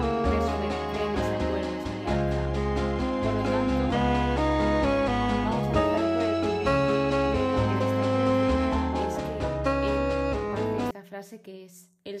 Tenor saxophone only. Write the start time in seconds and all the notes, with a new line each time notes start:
0.02 A#3
0.48 G#3
2.56 G#3
2.99 C4
3.47 C4
3.91 B3
4.37 D#4
4.84 C#4
5.08 B3
5.75 D#4
5.98 E4
6.66 C#4
7.12 C#4
7.34 C4
7.80 C4
9.66 C#4
10.34 G#3
10.56 A3
10.79 B3